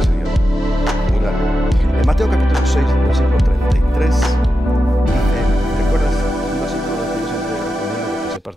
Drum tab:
CP |--------x-------|--------x-------|--------x-------|----------------|
BD |o--o------o-----|o--o------------|o--o------o-----|----------------|

CP |----------------|
BD |----------------|